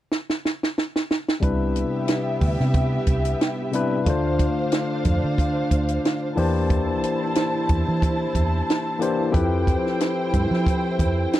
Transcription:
0.12 snare
0.30 snare
0.45 snare
0.63 snare
0.78 snare
0.96 snare
1.11 snare
1.28 snare
1.40 C2 C3 G3 B3 D4 E4 G4 B4 E5, kick, closed hi-hat
1.76 closed hi-hat
2.08 snare, closed hi-hat
2.41 D2, kick, open hi-hat
2.60 C3, snare
2.74 kick, closed hi-hat
3.07 C2, kick, closed hi-hat
3.25 closed hi-hat
3.41 snare, closed hi-hat
3.72 C3 G3 D4 E4 B4, closed hi-hat
4.05 D2 D3 A3 D4 F4 C5 F5, kick, closed hi-hat
4.09 C5
4.39 kick, closed hi-hat
4.72 snare, closed hi-hat
5.05 F2, kick, closed hi-hat
5.24 D3
5.38 kick, closed hi-hat
5.71 D2, kick, closed hi-hat
5.88 closed hi-hat
6.05 snare, closed hi-hat
6.36 E2 E3 A#3 D4 E4 G4 C5 A5, open hi-hat
6.70 kick, closed hi-hat
7.04 closed hi-hat
7.35 snare, closed hi-hat
7.69 E2, kick, closed hi-hat
7.88 E3
8.02 kick, closed hi-hat
8.35 E2, kick, closed hi-hat
8.70 snare, closed hi-hat
8.99 E3 A#3 D4 G4 C5, closed hi-hat
9.31 F2 F3 C4 E4 G4 A4 B4 C5 G5, kick, closed hi-hat
9.67 kick, closed hi-hat
9.87 snare
10.00 snare, closed hi-hat
10.33 G2, kick, closed hi-hat
10.51 F3, snare
10.66 kick, closed hi-hat
10.99 F2, kick, closed hi-hat
11.33 snare, closed hi-hat

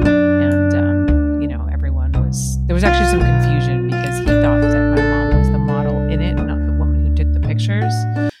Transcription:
0.02 D2 F#2 D4
1.08 D2 D3
2.13 C2 D2
2.85 F4
3.19 B1 D3 F4
3.92 F4
4.26 A1 D2 D4
4.62 A4
4.97 A4
5.31 C2 D3
5.68 D4
6.37 D2
7.43 A2 D3
7.81 F#4
8.16 D4

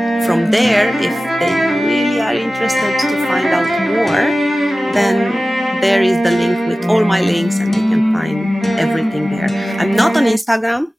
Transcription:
Already playing: G2 A#3 D4
0.23 A3
0.43 A3
0.63 C3 C4 E4
0.93 D4
1.00 C4
1.09 A#3
1.15 C4
1.26 E4
1.40 F4
1.47 G3 E4
1.69 D4
2.27 D4
2.36 C4
2.77 G3 C4 E4
3.02 D4
3.24 C4
3.45 E4
3.64 C4
3.69 F4
3.77 E4
3.86 D4
3.94 E4
4.06 G3 D4 G4
4.72 C4
4.93 A#3
5.17 C4
5.87 A#3
6.30 A#3 D4 G4
6.80 F3
7.27 G3 D4
7.71 G3 A3
8.18 G3
8.61 A#3 D4 G4
8.99 A3
9.06 G3
9.48 G3 A#3
9.93 A#3

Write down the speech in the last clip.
from there, if they really are interested to find out more, then there is the link with all my links and they can find everything there. I'm not on Instagram.